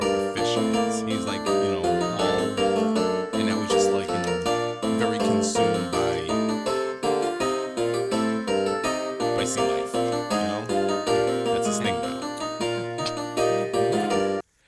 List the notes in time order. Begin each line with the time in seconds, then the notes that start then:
0.01 G2 A#4 D5
0.37 A#2 D4
0.56 A2 C4
0.74 A#3 D5
1.11 C4
1.27 D4
1.46 G2 D#4 G4
1.84 F2 F4
2.01 D#4
2.19 F#2 D4 A4
2.39 C4
2.58 G2 A#3 A#4
2.76 A3
2.96 F#2 D4 A4
3.33 A2 C4
3.50 D4
3.70 G2 A#3 G4 A#4
4.08 F2 A4
4.27 A#4
4.46 A#2 D4 D5 F5
4.83 A2 C4
5.01 A#3
5.20 G2 A3 C5
5.55 F2 A#3 A#4
5.74 C4
5.93 A#2 D4 G4 D5
6.29 A2 D#4
6.49 D4
6.66 C3 C4 A4 C5
7.03 D3 A#3 G4
7.22 F4
7.40 C3 C4 D#4 D#5
7.77 A#2 F4
7.94 G4
8.12 A2 C4 A4 C5
8.48 G2 A#4
8.66 A4
8.84 C3 D#4 G4 D#5
9.20 A#2 D4
9.38 C4
9.57 C3 A#3 D5
9.94 A#2 C4
10.12 D4
10.31 G#2 D#4 G#4 C5
10.69 G2 F4
10.89 D#4
11.07 A#2 D4 G4 A#4
11.27 C4
11.46 A#3
11.65 G#3
11.85 A#3
12.03 C4
12.22 D4
12.40 D#4
12.61 A#2 F4 A#4
12.98 D#4
13.17 D4
13.37 A#2 D#4 G4 D#5
13.74 A#2 G4
13.92 G#2 F4
14.10 G2 A#4 D5